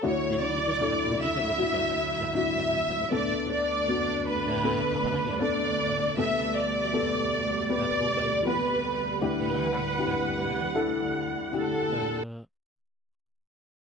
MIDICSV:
0, 0, Header, 1, 4, 480
1, 0, Start_track
1, 0, Key_signature, 2, "major"
1, 0, Tempo, 766284
1, 21, Time_signature, 4, 2, 24, 8
1, 7666, End_track
2, 0, Start_track
2, 0, Title_t, "Violin section"
2, 0, Program_c, 0, 48
2, 30, Note_on_c, 0, 73, 82
2, 267, Note_off_c, 0, 73, 0
2, 272, Note_on_c, 0, 74, 81
2, 751, Note_off_c, 0, 74, 0
2, 755, Note_on_c, 0, 76, 82
2, 1452, Note_off_c, 0, 76, 0
2, 1477, Note_on_c, 0, 76, 75
2, 1930, Note_off_c, 0, 76, 0
2, 1959, Note_on_c, 0, 74, 75
2, 2190, Note_off_c, 0, 74, 0
2, 2197, Note_on_c, 0, 74, 76
2, 2647, Note_off_c, 0, 74, 0
2, 2673, Note_on_c, 0, 71, 79
2, 3367, Note_off_c, 0, 71, 0
2, 3389, Note_on_c, 0, 74, 76
2, 3843, Note_off_c, 0, 74, 0
2, 3869, Note_on_c, 0, 76, 83
2, 4089, Note_off_c, 0, 76, 0
2, 4109, Note_on_c, 0, 74, 78
2, 4813, Note_off_c, 0, 74, 0
2, 4821, Note_on_c, 0, 74, 81
2, 5272, Note_off_c, 0, 74, 0
2, 5300, Note_on_c, 0, 71, 68
2, 5770, Note_off_c, 0, 71, 0
2, 5777, Note_on_c, 0, 71, 71
2, 6711, Note_off_c, 0, 71, 0
2, 7233, Note_on_c, 0, 69, 69
2, 7666, Note_off_c, 0, 69, 0
2, 7666, End_track
3, 0, Start_track
3, 0, Title_t, "Grand piano"
3, 0, Program_c, 1, 0
3, 17, Note_on_c, 1, 62, 73
3, 23, Note_on_c, 1, 64, 68
3, 24, Note_on_c, 1, 38, 52
3, 25, Note_on_c, 1, 50, 49
3, 28, Note_on_c, 1, 66, 87
3, 159, Control_c, 1, 64, 127
3, 478, Note_off_c, 1, 62, 0
3, 481, Note_off_c, 1, 64, 0
3, 484, Note_off_c, 1, 66, 0
3, 504, Note_on_c, 1, 62, 56
3, 509, Note_on_c, 1, 64, 49
3, 512, Note_on_c, 1, 69, 60
3, 964, Note_off_c, 1, 62, 0
3, 967, Note_off_c, 1, 64, 0
3, 969, Note_off_c, 1, 69, 0
3, 984, Note_on_c, 1, 62, 57
3, 989, Note_on_c, 1, 64, 52
3, 992, Note_on_c, 1, 66, 65
3, 1446, Note_off_c, 1, 62, 0
3, 1448, Note_off_c, 1, 64, 0
3, 1450, Note_off_c, 1, 66, 0
3, 1468, Note_on_c, 1, 62, 61
3, 1472, Note_on_c, 1, 64, 52
3, 1477, Note_on_c, 1, 66, 65
3, 1927, Note_off_c, 1, 62, 0
3, 1929, Note_off_c, 1, 38, 0
3, 1929, Note_off_c, 1, 64, 0
3, 1930, Note_off_c, 1, 50, 0
3, 1932, Note_off_c, 1, 66, 0
3, 1947, Note_on_c, 1, 59, 72
3, 1953, Note_on_c, 1, 38, 44
3, 1954, Note_on_c, 1, 50, 55
3, 1954, Note_on_c, 1, 62, 66
3, 1957, Note_on_c, 1, 69, 76
3, 1960, Control_c, 1, 64, 0
3, 2054, Control_c, 1, 64, 127
3, 2405, Note_off_c, 1, 59, 0
3, 2408, Note_off_c, 1, 62, 0
3, 2410, Note_off_c, 1, 69, 0
3, 2429, Note_on_c, 1, 59, 54
3, 2434, Note_on_c, 1, 62, 48
3, 2436, Note_on_c, 1, 66, 62
3, 2885, Note_off_c, 1, 59, 0
3, 2887, Note_off_c, 1, 62, 0
3, 2888, Note_off_c, 1, 66, 0
3, 2904, Note_on_c, 1, 59, 55
3, 2909, Note_on_c, 1, 62, 53
3, 2912, Note_on_c, 1, 69, 64
3, 3363, Note_off_c, 1, 59, 0
3, 3366, Note_off_c, 1, 62, 0
3, 3368, Note_off_c, 1, 69, 0
3, 3384, Note_on_c, 1, 59, 53
3, 3388, Note_on_c, 1, 62, 56
3, 3394, Note_on_c, 1, 69, 65
3, 3841, Note_off_c, 1, 59, 0
3, 3843, Note_off_c, 1, 38, 0
3, 3843, Note_off_c, 1, 62, 0
3, 3844, Note_off_c, 1, 50, 0
3, 3846, Note_off_c, 1, 69, 0
3, 3868, Note_on_c, 1, 59, 76
3, 3871, Note_on_c, 1, 50, 47
3, 3872, Note_on_c, 1, 67, 63
3, 3873, Note_on_c, 1, 38, 52
3, 3875, Control_c, 1, 64, 0
3, 3878, Note_on_c, 1, 69, 77
3, 3970, Control_c, 1, 64, 127
3, 4320, Note_off_c, 1, 59, 0
3, 4322, Note_off_c, 1, 67, 0
3, 4325, Note_off_c, 1, 69, 0
3, 4338, Note_on_c, 1, 59, 60
3, 4341, Note_on_c, 1, 67, 52
3, 4346, Note_on_c, 1, 69, 67
3, 4793, Note_off_c, 1, 59, 0
3, 4794, Note_off_c, 1, 67, 0
3, 4797, Note_off_c, 1, 69, 0
3, 4818, Note_on_c, 1, 59, 59
3, 4822, Note_on_c, 1, 67, 52
3, 4825, Note_on_c, 1, 71, 65
3, 5272, Note_off_c, 1, 59, 0
3, 5274, Note_off_c, 1, 67, 0
3, 5275, Note_off_c, 1, 71, 0
3, 5297, Note_on_c, 1, 59, 60
3, 5302, Note_on_c, 1, 67, 56
3, 5307, Note_on_c, 1, 71, 63
3, 5750, Note_off_c, 1, 50, 0
3, 5750, Note_off_c, 1, 59, 0
3, 5751, Note_off_c, 1, 38, 0
3, 5752, Note_off_c, 1, 67, 0
3, 5755, Note_off_c, 1, 71, 0
3, 5773, Note_on_c, 1, 62, 76
3, 5775, Note_on_c, 1, 64, 67
3, 5777, Note_on_c, 1, 38, 54
3, 5778, Note_on_c, 1, 50, 51
3, 5781, Note_on_c, 1, 67, 82
3, 5782, Control_c, 1, 64, 0
3, 5885, Control_c, 1, 64, 127
3, 6228, Note_off_c, 1, 62, 0
3, 6229, Note_off_c, 1, 64, 0
3, 6232, Note_off_c, 1, 67, 0
3, 6250, Note_on_c, 1, 62, 59
3, 6256, Note_on_c, 1, 64, 50
3, 6260, Note_on_c, 1, 67, 67
3, 6709, Note_off_c, 1, 62, 0
3, 6712, Note_off_c, 1, 64, 0
3, 6714, Note_off_c, 1, 67, 0
3, 6730, Note_on_c, 1, 62, 64
3, 6734, Note_on_c, 1, 64, 68
3, 6738, Note_on_c, 1, 69, 74
3, 7193, Note_off_c, 1, 62, 0
3, 7196, Note_off_c, 1, 64, 0
3, 7198, Note_off_c, 1, 69, 0
3, 7217, Note_on_c, 1, 62, 54
3, 7222, Note_on_c, 1, 64, 53
3, 7226, Note_on_c, 1, 67, 63
3, 7666, Note_off_c, 1, 38, 0
3, 7666, Note_off_c, 1, 50, 0
3, 7666, Note_off_c, 1, 62, 0
3, 7666, Note_off_c, 1, 64, 0
3, 7666, Note_off_c, 1, 67, 0
3, 7666, End_track
4, 0, Start_track
4, 0, Title_t, "String section"
4, 0, Program_c, 2, 48
4, 21, Note_on_c, 2, 38, 53
4, 23, Note_on_c, 2, 50, 51
4, 23, Note_on_c, 2, 64, 63
4, 24, Note_on_c, 2, 54, 53
4, 1935, Note_off_c, 2, 50, 0
4, 1935, Note_off_c, 2, 54, 0
4, 1935, Note_off_c, 2, 64, 0
4, 1952, Note_on_c, 2, 50, 49
4, 1953, Note_on_c, 2, 62, 68
4, 1954, Note_on_c, 2, 57, 56
4, 3848, Note_off_c, 2, 50, 0
4, 3849, Note_off_c, 2, 62, 0
4, 3863, Note_on_c, 2, 55, 63
4, 3864, Note_on_c, 2, 47, 58
4, 5748, Note_off_c, 2, 57, 0
4, 5752, Note_off_c, 2, 47, 0
4, 5772, Note_on_c, 2, 50, 52
4, 5774, Note_on_c, 2, 78, 70
4, 7666, Note_off_c, 2, 38, 0
4, 7666, Note_off_c, 2, 50, 0
4, 7666, Note_off_c, 2, 55, 0
4, 7666, Note_off_c, 2, 78, 0
4, 7666, End_track
0, 0, End_of_file